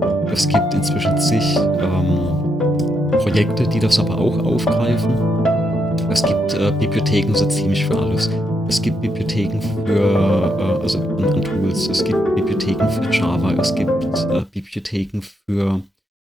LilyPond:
<<
  \new Staff \with { instrumentName = "Felt piano" } { \time 3/4 \key a \minor \tempo 4 = 114 d''4 f''4 e''4 | d''2 b'4 | c''2. | d''4. e''4. |
d''2 b'4 | a'2 r4 | \key a \dorian r8 a'16 b'16 d''16 c''16 d''8 c''4 | b'4. a'16 g'16 fis'4 |
e''4. d''8 c''8 d''16 c''16 | }
  \new Staff \with { instrumentName = "Felt piano" } { \time 3/4 \key a \minor \tuplet 3/2 { g,8 f8 d8 f8 d8 f8 d8 f8 d8 } | \tuplet 3/2 { g,8 f8 d8 f8 d8 f8 d8 f8 d8 } | \tuplet 3/2 { a,8 e8 a8 e8 a8 e8 a8 e8 a8 } | \tuplet 3/2 { a,8 e8 a8 e8 a8 e8 a8 e8 a8 } |
\tuplet 3/2 { g,8 g8 d8 g8 d8 g8 d8 g8 d8 } | \tuplet 3/2 { a,8 e8 a8 e8 a8 e8 a8 e8 a8 } | \key a \dorian a,16 <a e'>16 a16 <a e'>16 e16 <a e'>16 a16 <a e'>8 <a e'>16 e16 <a e'>16 | d16 <a e'>16 a16 <a e'>16 fis16 <a e'>16 a16 <a e'>8 <a e'>16 fis16 <a e'>16 |
a,16 <a c'>16 a16 <a c'>16 e16 <a c'>16 a16 <a c'>8 <a c'>16 e16 <a c'>16 | }
>>